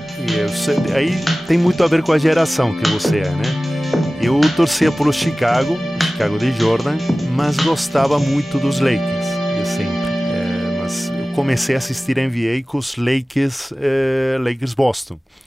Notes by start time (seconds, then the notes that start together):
Already playing: G1 F3 A#3 G4 D5
0.09 closed hi-hat
0.28 snare, closed hi-hat
0.48 closed hi-hat
0.68 open hi-hat
0.78 D2, kick
0.87 G1, closed hi-hat
1.07 G1, kick, closed hi-hat
1.12 closed hi-hat
1.17 closed hi-hat
1.22 closed hi-hat
1.27 finger snap, snare, closed hi-hat
1.47 closed hi-hat
1.53 closed hi-hat
1.60 closed hi-hat
1.66 G1, kick, closed hi-hat
1.73 closed hi-hat
1.80 closed hi-hat
1.86 closed hi-hat
1.96 A#1
2.06 F3 C4 A4 D5, closed hi-hat
2.26 closed hi-hat
2.32 closed hi-hat
2.39 closed hi-hat
2.45 closed hi-hat
2.85 finger snap, snare, closed hi-hat
3.05 D3, kick, closed hi-hat
3.24 closed hi-hat
3.44 snare, closed hi-hat
3.64 closed hi-hat
3.84 open hi-hat
3.93 D3, kick
4.03 D2, closed hi-hat
4.23 D2, kick, closed hi-hat
4.43 finger snap, snare, closed hi-hat
4.62 closed hi-hat
4.72 closed hi-hat
4.82 D2, kick, closed hi-hat
4.87 closed hi-hat
4.92 closed hi-hat
4.97 closed hi-hat
5.02 closed hi-hat
5.22 G1 F3 A#3 G4, kick, closed hi-hat
5.42 closed hi-hat
5.48 G1, kick, closed hi-hat
5.55 closed hi-hat
5.61 closed hi-hat
6.01 finger snap, snare, closed hi-hat
6.20 G1, kick, closed hi-hat
6.40 closed hi-hat
6.60 snare, closed hi-hat
6.80 closed hi-hat
6.99 open hi-hat
7.09 D2, kick
7.19 G1, closed hi-hat
7.39 G1, kick, closed hi-hat
7.44 closed hi-hat
7.49 closed hi-hat
7.54 closed hi-hat
7.59 finger snap, snare, closed hi-hat
7.78 closed hi-hat
7.85 closed hi-hat
7.91 closed hi-hat
7.98 G1, kick, closed hi-hat
8.05 closed hi-hat
8.11 closed hi-hat
8.18 G1 F3 A#3 G4 D5, kick, crash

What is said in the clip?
e eu, aí tem muito a ver com a geração que você é né eu torcia pelo Chicago, o Chicago de Jordan, mas gostava muito dos Lakers, de sempre. É, mas eu comecei a assistir NBA com os Lakers, é, Lakers Boston